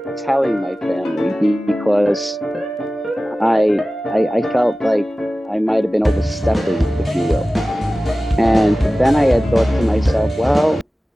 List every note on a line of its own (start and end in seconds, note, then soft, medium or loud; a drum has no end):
0.00 0.77 A#4 medium
0.05 0.32 D4 medium
0.05 0.32 F4 medium
0.05 0.33 A#4 medium
0.05 0.33 D5 medium
0.43 0.69 D4 medium
0.43 0.70 F4 medium
0.43 0.70 A#4 medium
0.43 0.70 D5 medium
0.81 1.11 C#4 loud
0.81 1.11 E4 medium
0.81 1.11 A4 medium
0.81 1.12 C#5 loud
1.05 1.18 D#4 medium
1.05 1.17 B4 medium
1.17 1.30 C#4 medium
1.17 1.53 C#4 medium
1.17 1.53 E4 medium
1.17 1.30 A4 medium
1.17 1.54 A4 medium
1.17 1.54 C#5 medium
1.30 1.42 A3 medium
1.30 1.42 F#4 medium
1.43 2.03 G#3 medium
1.43 2.03 E4 medium
1.67 1.94 C#4 medium
1.67 1.94 E4 medium
1.67 1.94 A4 medium
1.67 1.95 E5 medium
2.06 2.32 D4 medium
2.06 2.32 F4 medium
2.06 2.32 A4 medium
2.06 2.52 D5 medium
2.06 2.33 D5 medium
2.41 2.68 D4 medium
2.41 2.69 F4 medium
2.41 2.69 A4 medium
2.41 2.69 D5 medium
2.55 3.02 D5 loud
2.79 3.06 D4 medium
2.79 3.06 F4 medium
2.79 3.07 A4 medium
2.79 3.07 D5 medium
3.05 3.47 C5 medium
3.16 3.52 D4 medium
3.16 3.53 F4 medium
3.16 3.53 A4 medium
3.16 3.53 D5 medium
3.47 3.57 A#4 medium
3.56 3.62 D5 medium
3.68 3.94 D4 medium
3.68 3.94 F4 medium
3.68 3.95 A4 medium
3.68 3.95 C5 medium
3.79 4.76 F5 loud
4.04 4.31 D4 medium
4.04 4.32 F4 medium
4.04 4.32 A#4 medium
4.04 4.32 D5 medium
4.42 4.69 D4 medium
4.42 4.69 F4 medium
4.42 4.69 A#4 medium
4.42 4.70 D5 loud
4.80 5.10 C#4 medium
4.80 5.10 E4 medium
4.80 5.11 A4 medium
4.80 5.11 C#5 loud
5.18 5.53 C#4 medium
5.18 5.53 E4 medium
5.18 5.53 A4 medium
5.18 5.54 C#5 medium
5.67 5.94 C#4 medium
5.67 5.94 E4 medium
5.67 5.94 A4 medium
5.67 5.94 C#5 medium
6.04 6.26 D2 loud
6.04 6.31 D4 medium
6.04 6.31 F4 medium
6.04 6.32 A4 medium
6.04 6.32 D5 medium
6.04 6.53 D5 medium
6.04 kick loud
6.04 closed hi-hat medium
6.30 closed hi-hat medium
6.42 6.53 D2 medium
6.42 6.69 D4 medium
6.42 6.69 F4 medium
6.42 6.70 A4 medium
6.42 6.70 D5 medium
6.55 6.76 F2 medium
6.55 7.07 D5 medium
6.55 snare loud
6.55 closed hi-hat medium
6.80 7.02 D2 medium
6.80 7.07 D4 medium
6.80 7.07 F4 medium
6.80 7.08 A4 medium
6.80 7.08 D5 medium
6.80 kick medium
6.80 closed hi-hat medium
7.05 7.27 D3 loud
7.05 7.57 F5 medium
7.05 closed hi-hat loud
7.18 7.53 D4 medium
7.18 7.54 F4 medium
7.18 7.54 A4 medium
7.18 7.54 D5 medium
7.18 closed hi-hat soft
7.30 7.52 A1 medium
7.30 kick medium
7.30 closed hi-hat medium
7.55 7.66 A1 medium
7.55 8.03 G5 medium
7.55 snare loud
7.55 closed hi-hat medium
7.68 7.94 D4 medium
7.68 7.94 F4 medium
7.68 7.94 A4 medium
7.68 7.95 D5 medium
7.81 7.91 G#1 loud
7.81 closed hi-hat medium
7.93 8.04 A1 medium
8.05 8.26 A#1 medium
8.05 8.32 D4 medium
8.05 8.32 F4 medium
8.05 8.32 A#4 medium
8.05 8.32 D5 medium
8.05 8.54 F5 loud
8.05 closed hi-hat medium
8.30 kick medium
8.30 closed hi-hat medium
8.43 8.54 A#1 medium
8.43 8.69 D4 medium
8.43 8.69 F4 medium
8.43 8.69 A#4 medium
8.43 8.70 D5 medium
8.43 snare soft
8.55 8.77 A1 medium
8.55 8.83 D5 medium
8.55 snare loud
8.55 closed hi-hat medium
8.80 9.23 A1 medium
8.80 9.11 C#4 medium
8.80 9.11 E4 medium
8.80 9.11 A4 medium
8.80 9.11 C#5 medium
8.80 9.47 E5 medium
8.80 kick medium
8.80 closed hi-hat medium
9.05 9.17 D#4 medium
9.05 9.17 B4 medium
9.05 closed hi-hat loud
9.17 9.30 C#4 medium
9.17 9.54 C#4 medium
9.17 9.54 E4 medium
9.17 9.29 A4 medium
9.17 9.54 A4 medium
9.17 9.55 C#5 medium
9.30 9.52 B1 medium
9.30 9.42 A3 medium
9.30 9.42 F#4 medium
9.30 kick medium
9.30 closed hi-hat medium
9.43 10.03 G#3 medium
9.43 10.02 E4 medium
9.43 9.78 D#5 medium
9.56 9.77 C2 medium
9.56 snare loud
9.56 closed hi-hat medium
9.68 9.95 C#4 medium
9.68 9.94 E4 medium
9.68 9.95 A4 medium
9.68 9.95 C#5 medium
9.81 10.02 C#2 medium
9.81 closed hi-hat medium
10.05 10.27 D2 loud
10.05 10.32 D4 medium
10.05 10.32 F4 medium
10.05 10.32 A4 medium
10.05 10.33 D5 medium
10.05 10.55 D5 medium
10.05 kick loud
10.05 closed hi-hat medium
10.30 closed hi-hat medium
10.43 10.56 D2 medium
10.43 10.70 D4 medium
10.43 10.70 F4 medium
10.43 10.70 A4 medium
10.43 10.70 D5 medium
10.43 snare soft
10.55 10.77 F2 medium
10.55 10.81 D5 loud
10.55 snare loud
10.55 closed hi-hat medium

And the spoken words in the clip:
telling my family because I I, I felt like I might have been overstepping, if you will. And then I had thought to myself, well,